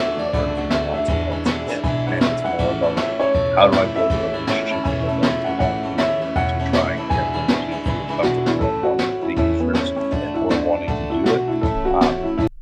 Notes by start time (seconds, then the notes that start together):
Already playing: D2 D3 A3 D4 F#4 E5 F#5
0.18 A3 D4 F#4 D5 F#5 A5, ride
0.33 C#2 D3 A3 D4 F#4 D5 F#5 B5, kick, ride
0.56 A3 D4 F#4 D5 F#5 A5, ride
0.70 D2 D3 A3 D4 F#4 D5 E5 F#5 A5, snare, ride
0.94 A3 D4 F#4 D5 E5 F#5 A5, ride
1.08 E2 B2 E3 G#3 D4 E4 B4 E5 G#5, kick, ride
1.31 E3 G#3 D4 E4 B4 E5 G#5, ride
1.45 E2 B2 E3 G#3 D4 E4 B4 E5 G#5, snare, ride
1.68 G#3 D4 E4 B4 E5 G#5, ride
1.72 E3
1.83 B1 E3 G#3 D4 B4 E5 G#5, kick, ride
1.88 E4
2.06 G#3 D4 E4 B4 E5 F#5, ride
2.11 E3
2.21 E2 B2 E3 G#3 B4 E5 G#5, snare, ride
2.25 D4 E4
2.43 G#3 D4 E4 B4 E5 F#5 G#5, ride
2.47 E3
2.58 A1 A2 E3 A3 C#4 E4 C#5 E5 A5, kick, ride
2.82 A3 C#4 E4 C#5 E5 A5, ride
2.97 A2 E3 A3 C#4 E4 C#5 E5 A5, snare, ride
3.19 A3 C#4 E4 C#5 E5 A5, ride
3.33 E1 E3 A3 C#4 E4 C#5 E5 A5, kick, ride
3.57 A3 C#4 E4 C#5 E5 A5, ride
3.72 A2 E3 A3 C#4 E4 C#5 E5 A5, snare, ride
3.95 A3 C#4 E4 C#5 E5 A5, ride
4.09 A1 A2 E3 A3 C#4 E4 C#5 E5 B5, kick, ride
4.33 A3 C#4 E4 C#5 E5 B5, ride
4.47 A2 E3 A3 C#4 E4 C#5 E5 F#5, snare, ride
4.70 A3 C#4 E4 C#5 E5 A5, ride
4.84 E1 E3 A3 C#4 E4 C#5 E5 G#5, kick, ride
5.07 A3 C#4 E4 C#5 E5 A5, ride
5.22 A2 E3 A3 C#4 E4 C#5 E5 B5, snare, ride
5.44 A3 C#4 E4 C#5 E5 F#5 A5, ride
5.59 A1 A2 E3 A3 C#4 E4 C#5 E5 F#5 A5, kick, ride
5.83 A3 C#4 E4 C#5 E5 A5, ride
5.98 A2 E3 A3 C#4 E4 C#5 E5 A5, snare, ride
6.21 A3 C#4 E4 C#5 E5 B5, ride
6.36 E1 E3 A3 C#4 C#5 E5 F#5 G#5, kick, ride
6.40 E4
6.59 A3 C#4 E4 C#5 E5 A5, ride
6.73 A2 E3 A3 C#4 E4 C#5 E5 A5, snare, ride
6.96 A3 C#4 E4 C#5 E5 A5, ride
7.10 E1 E2 B2 E3 G#3 D4 E4 B4 E5 G#5, kick, ride
7.33 E3 G#3 D4 E4 B4 E5 G#5, ride
7.48 D2 E2 B2 E3 G#3 D4 E4 B4 E5 G#5, snare, ride
7.71 G#3 D4 E4 B4 E5 G#5, ride
7.75 E3
7.85 C#2 E3 G#3 D4 E4 B4 E5 B5, kick, ride
8.08 E3 G#3 D4 E4 B4 E5 G#5, ride
8.23 B1 E2 B2 E3 G#3 D4 E4 F#4 B4 E5 G#5, snare
8.45 E3 G#3 D4 E4 B4 E5 G#5, snare
8.59 A1 A2 E3 A3 A4 C#5 E5 A5, kick, open hi-hat
8.63 C#4 E4
8.83 A3 C#4 E4 F#4 C#5 E5 A5
8.98 E3 A3 C#4 E4 C#5 E5 F#5, snare, open hi-hat
9.21 A3 C#4 E4 C#5 E5 G#5
9.36 E2 A2 E3 A3 C#4 E4 C#5 E5 A5, kick, open hi-hat
9.59 A3 B3 C#4 E4 C#5 E5 G#5
9.73 E3 A3 C#4 E4 C#5 E5 A5, snare, open hi-hat
9.96 A3 C#4 E4 C#5 E5 A5
10.11 D2 D3 A3 D4 F#4 D5 F#5 A5, kick, open hi-hat
10.34 D4 E4 F#4 D5 F#5 A5
10.38 A3
10.49 D2 D3 A3 D4 F#4 D5 F#5 A5, snare, open hi-hat
10.72 A3 D4 F#4 D5 F#5 A5
10.87 C#2 D3 A3 D4 F#4 D5 F#5 A5, kick, open hi-hat
11.10 A3 D4 E4 F#4 D5 F#5 A5
11.24 B1 D3 A3 D4 F#4 D5 F#5 A5, snare, open hi-hat
11.28 F#4
11.48 D4 E4 F#4 D5 F#5 A5
11.53 A3
11.61 A1 A2 E3 A4 C#5 E5 A5, kick, open hi-hat
11.66 A3 C#4 E4
11.85 C#4 E4 F#4 C#5 E5 A5
11.90 A3
12.00 E3 A3 C#4 E4 C#5 E5 F#5, snare, open hi-hat
12.23 C#4 E4 C#5 E5 A5
12.28 A3
12.38 E1 A2 E3 A3 C#4 E4 C#5 E5 A5, kick, open hi-hat
12.42 E4